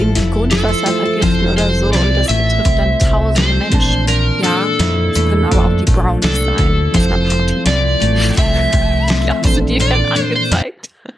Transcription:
Already playing: picked electric bass A1, steel-string acoustic guitar F3 E4 A4 C5, reed electric piano A3 E4 F4 C#5 D5
0.15 picked electric bass F1, steel-string acoustic guitar E4, snare, closed hi-hat
0.33 steel-string acoustic guitar A4
0.51 steel-string acoustic guitar E4, electric slide guitar A4, snare, closed hi-hat
0.69 steel-string acoustic guitar C5
0.85 reed electric piano A3 E4 F4 C5, steel-string acoustic guitar E4, closed hi-hat
1.06 steel-string acoustic guitar A4
1.20 picked electric bass F1, reed electric piano F3 C4 E4, steel-string acoustic guitar F3, electric slide guitar C5, kick, closed hi-hat
1.25 reed electric piano A4
1.57 steel-string acoustic guitar C4, electric slide guitar C5, closed hi-hat
1.93 picked electric bass C2, steel-string acoustic guitar E4, electric slide guitar D5, snare, closed hi-hat
2.28 picked electric bass A1, steel-string acoustic guitar A3, electric slide guitar E5, closed hi-hat
2.65 picked electric bass C2, steel-string acoustic guitar C4, kick, closed hi-hat
3.01 picked electric bass C2, steel-string acoustic guitar A3, kick, closed hi-hat
3.36 steel-string acoustic guitar C4, electric slide guitar C5, snare, closed hi-hat
3.69 picked electric bass A#1, steel-string acoustic guitar A#2, reed electric piano E3 C4 D4, kick, closed hi-hat
3.74 reed electric piano A5
4.07 steel-string acoustic guitar A#2, electric slide guitar A#4, closed hi-hat
4.43 steel-string acoustic guitar D4, electric slide guitar A4, closed hi-hat
4.79 picked electric bass F2, steel-string acoustic guitar E4, snare, closed hi-hat
5.15 picked electric bass E2, steel-string acoustic guitar A3, closed hi-hat
5.51 picked electric bass F2, steel-string acoustic guitar D4, kick, closed hi-hat
5.87 picked electric bass A#1, steel-string acoustic guitar A3, kick, closed hi-hat
6.22 picked electric bass C2, steel-string acoustic guitar D4, electric slide guitar A4, snare, closed hi-hat
6.58 picked electric bass D2, steel-string acoustic guitar E4, kick, closed hi-hat
6.92 picked electric bass F1, reed electric piano F3 C4 E4, steel-string acoustic guitar F3, kick, closed hi-hat
6.96 reed electric piano A4, electric slide guitar C5
7.30 steel-string acoustic guitar C4, closed hi-hat
7.66 picked electric bass C2, steel-string acoustic guitar E4, electric slide guitar D5, snare, closed hi-hat
8.00 picked electric bass A1, steel-string acoustic guitar A3, closed hi-hat
8.36 picked electric bass C2, steel-string acoustic guitar C4, electric slide guitar E5, kick, closed hi-hat
8.72 picked electric bass C2, steel-string acoustic guitar A3, kick, closed hi-hat
9.08 steel-string acoustic guitar C4, snare, closed hi-hat
9.42 picked electric bass A#1, steel-string acoustic guitar A#2, reed electric piano E3 C4 D4, kick, closed hi-hat
9.47 reed electric piano A4, electric slide guitar C5
9.79 steel-string acoustic guitar A#2, electric slide guitar D5, closed hi-hat
10.15 steel-string acoustic guitar D4, closed hi-hat
10.24 electric slide guitar C5
10.35 electric slide guitar C5
10.51 picked electric bass F2, steel-string acoustic guitar E4, snare, closed hi-hat

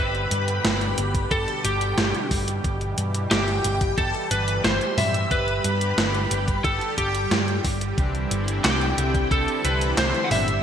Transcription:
Already playing: picked electric bass G1, analog synth pad B2 D3 G3 G4, lead electric guitar B4, string machine B5
0.15 closed hi-hat
0.31 picked electric bass G2, closed hi-hat
0.48 closed hi-hat
0.65 picked electric bass G1, snare, closed hi-hat
0.81 closed hi-hat
0.98 picked electric bass G1, closed hi-hat
1.14 kick, closed hi-hat
1.31 picked electric bass G1, lead electric guitar A4, string machine A5, kick, closed hi-hat
1.48 closed hi-hat
1.65 picked electric bass G1, lead electric guitar G4, string machine G5, closed hi-hat
1.81 closed hi-hat
1.98 picked electric bass G1, snare, closed hi-hat
2.15 closed hi-hat
2.31 picked electric bass G2, kick, open hi-hat
2.48 closed hi-hat
2.64 picked electric bass G1, analog synth pad E3, kick, closed hi-hat
2.81 closed hi-hat
2.98 picked electric bass G2, closed hi-hat
3.15 closed hi-hat
3.31 picked electric bass G1, lead electric guitar G4, string machine G5, snare, closed hi-hat
3.48 closed hi-hat
3.64 picked electric bass G1, closed hi-hat
3.81 kick, closed hi-hat
3.98 picked electric bass G1, lead electric guitar A4, string machine A5, kick, closed hi-hat
4.14 closed hi-hat
4.31 picked electric bass G1, lead electric guitar B4, string machine B5, closed hi-hat
4.48 closed hi-hat
4.64 picked electric bass G1, lead electric guitar C5, string machine C6, snare, closed hi-hat
4.81 closed hi-hat
4.98 picked electric bass G2, lead electric guitar E5, string machine E6, open hi-hat, mid tom
5.14 closed hi-hat
5.31 picked electric bass G1, analog synth pad D3 G4, lead electric guitar B4, string machine B5, kick, closed hi-hat
5.48 closed hi-hat
5.64 picked electric bass G2, closed hi-hat
5.81 closed hi-hat
5.98 picked electric bass G1, snare, closed hi-hat
6.14 closed hi-hat
6.31 picked electric bass G1, closed hi-hat
6.48 kick, closed hi-hat
6.64 picked electric bass G1, lead electric guitar A4, string machine A5, kick, closed hi-hat
6.81 closed hi-hat
6.98 picked electric bass G1, lead electric guitar G4, string machine G5, kick, closed hi-hat
7.15 closed hi-hat
7.31 picked electric bass G2, snare, closed hi-hat
7.48 closed hi-hat
7.64 picked electric bass G1, kick, open hi-hat
7.81 closed hi-hat
7.98 picked electric bass C2, analog polysynth E3 G3 C4 D4 G4, analog synth pad C4 E4, kick, closed hi-hat
8.15 closed hi-hat
8.31 picked electric bass G1, closed hi-hat
8.48 closed hi-hat
8.64 picked electric bass C2, lead electric guitar G4, string machine G5, snare, clap, closed hi-hat
8.81 closed hi-hat
8.98 picked electric bass C2, closed hi-hat
9.14 kick, closed hi-hat
9.31 picked electric bass C2, lead electric guitar A4, string machine A5, kick, closed hi-hat
9.48 closed hi-hat
9.64 picked electric bass C2, analog polysynth E3 G3 C4 D4 G4, lead electric guitar B4, string machine B5, closed hi-hat
9.81 closed hi-hat
9.98 picked electric bass C2, lead electric guitar C5, string machine C6, snare, clap, closed hi-hat
10.15 closed hi-hat
10.24 lead electric guitar F#5, string machine F#6
10.31 picked electric bass G1, lead electric guitar E5, string machine E6, open hi-hat, mid tom
10.48 closed hi-hat

